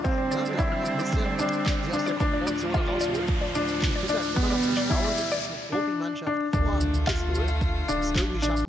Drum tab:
SH |x-xxx-xxx-xxx-xx|x-xxx-xxx-xxx-xx|x-xxx-xx--------|x-xxx-xxx-xxx-xx|
CP |------------x---|------------x---|----------------|----x-------x---|
BD |o---o---o---o---|o---o---o---o---|o---o-----------|o---o---o---o---|